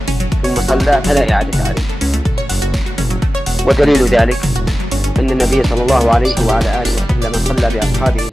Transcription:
0.08 detuned saw bass F#1, synth arpeggio sound C#4, open hi-hat, mid tom
0.20 synth arpeggio sound F#3, closed hi-hat
0.32 synth arpeggio sound A3, kick, closed hi-hat
0.44 synth arpeggio sound C#5, open hi-hat
0.56 detuned saw bass F#1, synth arpeggio sound F#5, open hi-hat
0.68 detuned saw bass F#1, synth arpeggio sound F#4, closed hi-hat
0.80 synth arpeggio sound C#4, kick, snare, closed hi-hat, mid tom
0.92 synth arpeggio sound F#4, closed hi-hat
1.04 detuned saw bass F#1, synth arpeggio sound F#3, open hi-hat
1.17 synth arpeggio sound C#4, closed hi-hat
1.28 synth arpeggio sound F#3, kick, closed hi-hat
1.41 synth arpeggio sound C#4, closed hi-hat
1.53 detuned saw bass F#1, synth arpeggio sound F#5, open hi-hat, mid tom
1.65 synth arpeggio sound F#4, closed hi-hat
1.77 synth arpeggio sound C#4, kick, snare, closed hi-hat
1.89 synth arpeggio sound A4, closed hi-hat
2.01 detuned saw bass C#2, synth arpeggio sound C#4, open hi-hat
2.14 synth arpeggio sound A3, closed hi-hat
2.25 synth arpeggio sound A4, kick, closed hi-hat, mid tom
2.38 synth arpeggio sound C#5, closed hi-hat
2.49 detuned saw bass F#1, synth arpeggio sound F#5, open hi-hat
2.62 detuned saw bass F#1, synth arpeggio sound F#4, closed hi-hat
2.74 synth arpeggio sound C#5, kick, snare, closed hi-hat
2.86 synth arpeggio sound F#4, closed hi-hat
2.98 detuned saw bass F#1, synth arpeggio sound C#4, open hi-hat, mid tom
3.10 synth arpeggio sound F#3, closed hi-hat
3.22 synth arpeggio sound A3, kick, closed hi-hat
3.35 synth arpeggio sound C#5, closed hi-hat
3.46 detuned saw bass E1, synth arpeggio sound F#5, open hi-hat
3.59 synth arpeggio sound F#4, closed hi-hat
3.71 synth arpeggio sound C#5, kick, snare, closed hi-hat, mid tom
3.83 synth arpeggio sound A3, closed hi-hat
3.95 detuned saw bass F#1, synth arpeggio sound C#4, open hi-hat
4.07 synth arpeggio sound F#3, closed hi-hat
4.19 synth arpeggio sound A3, kick, closed hi-hat
4.31 synth arpeggio sound C#5, open hi-hat
4.43 detuned saw bass F#1, synth arpeggio sound F#3, open hi-hat, mid tom
4.56 detuned saw bass E1, synth arpeggio sound F#4, closed hi-hat
4.67 synth arpeggio sound A4, kick, snare, closed hi-hat
4.80 synth arpeggio sound F#3, closed hi-hat
4.91 detuned saw bass G1, synth arpeggio sound C#4, open hi-hat
5.04 synth arpeggio sound C#4, closed hi-hat
5.16 synth arpeggio sound G3, kick, closed hi-hat
5.28 synth arpeggio sound D4, closed hi-hat
5.40 detuned saw bass F#1, synth arpeggio sound G5, open hi-hat
5.53 synth arpeggio sound G4, closed hi-hat
5.64 synth arpeggio sound D4, kick, snare, closed hi-hat, mid tom
5.77 synth arpeggio sound B4, closed hi-hat
5.88 detuned saw bass C#2, synth arpeggio sound D4, open hi-hat
6.01 synth arpeggio sound B3, closed hi-hat
6.13 synth arpeggio sound B4, kick, closed hi-hat
6.25 synth arpeggio sound D5, closed hi-hat
6.37 detuned saw bass F#1, synth arpeggio sound G5, open hi-hat, mid tom
6.49 detuned saw bass F#1, synth arpeggio sound G4, closed hi-hat
6.61 synth arpeggio sound D5, kick, snare, closed hi-hat
6.73 synth arpeggio sound G4, closed hi-hat
6.85 detuned saw bass F#1, synth arpeggio sound D4, open hi-hat
6.98 synth arpeggio sound G3, closed hi-hat
7.09 synth arpeggio sound B3, kick, closed hi-hat, mid tom
7.22 synth arpeggio sound D5, closed hi-hat
7.33 detuned saw bass E1, synth arpeggio sound G5, open hi-hat
7.46 synth arpeggio sound G4, closed hi-hat
7.58 synth arpeggio sound D5, kick, snare, closed hi-hat
7.70 synth arpeggio sound B3, closed hi-hat
7.82 detuned saw bass F#1, synth arpeggio sound D4, open hi-hat, mid tom
7.94 synth arpeggio sound G3, closed hi-hat
8.06 synth arpeggio sound B3, kick, closed hi-hat
8.18 synth arpeggio sound D5, open hi-hat

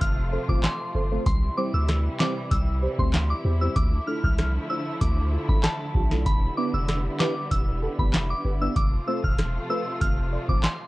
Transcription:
Already playing: string section C3 F3 A3 F4
0.01 sub bass F1, synth bell F6, kick, closed hi-hat
0.32 synth stab A4 C5
0.49 sub bass E1, synth stab A3 C4 F4 A4 C5, synth bell D6, kick
0.64 synth bell C6, snare, clap, closed hi-hat
0.95 sub bass G1, synth stab A4 C5
1.11 synth stab A3 C4 F4 A4 C5
1.26 sub bass C2, string section C3 E3 G3 E4, synth bell C6, kick, closed hi-hat
1.57 synth stab G3 C4 E4 G4 C5, synth bell D6
1.74 sub bass D2, synth bell E6
1.89 cross-stick, snare, closed hi-hat
2.20 synth stab G3 C4 E4 G4 C5, synth bell D6, snare, clap
2.51 sub bass C2, synth bell E6, kick, closed hi-hat
2.82 synth stab G4 C5
2.99 sub bass D2, synth stab G3 C4 E4 G4 C5, synth bell C6, kick
3.14 snare, clap, closed hi-hat
3.30 synth bell D6
3.45 sub bass E2, synth stab G4 C5
3.61 synth stab G3 C4 E4 G4 C5, synth bell E6
3.76 sub bass D2, string section D3 F3 A3, synth bell D6, kick, closed hi-hat
4.07 synth stab A3 D4 E4 F4 A4, synth bell F6
4.24 sub bass C2, synth bell F6, kick
4.38 cross-stick, snare, closed hi-hat
4.70 synth stab A3 D4 E4 F4 C5, synth bell E6
5.01 sub bass D2, synth bell D6, kick, closed hi-hat
5.32 synth stab F4 A4
5.49 sub bass A1, synth stab A3 D4 E4 F4 A4, synth bell B5, kick
5.64 synth bell A5, cross-stick, snare, clap, closed hi-hat
5.95 sub bass B1, synth stab F4 G4, kick
6.11 synth stab A3 D4 E4 F4 A4, snare
6.26 sub bass E1, string section G3 B3, synth bell B5, kick, closed hi-hat
6.57 synth stab B3 D4 E4 G4 B4, synth bell D6
6.74 sub bass F1, synth bell E6
6.88 cross-stick, snare, closed hi-hat
7.20 synth stab B3 D4 E4 G4 B4, synth bell D6, snare, clap
7.51 sub bass E1, synth bell E6, kick, closed hi-hat
7.82 synth stab G4 A4
7.99 sub bass F1, synth stab B3 D4 E4 G4 A4, synth bell B5, kick
8.14 snare, clap, closed hi-hat
8.30 synth bell D6
8.45 sub bass G1, synth stab G4 B4
8.61 synth stab B3 D4 E4 G4 D5, synth bell E6
8.76 sub bass F1, string section C3 F3 A3 F4, synth bell D6, kick, closed hi-hat
9.07 synth stab A3 C4 F4 A4 C5, synth bell E6
9.24 sub bass E1, synth bell F6, kick
9.38 cross-stick, snare, closed hi-hat
9.70 synth stab A3 C4 F4 A4 B4, synth bell E6
10.01 sub bass F1, synth bell F6, kick, closed hi-hat
10.32 synth stab A4 D5
10.49 sub bass E1, synth stab A3 C4 F4 A4 C5, synth bell D6, kick
10.64 synth bell C6, snare, clap, closed hi-hat

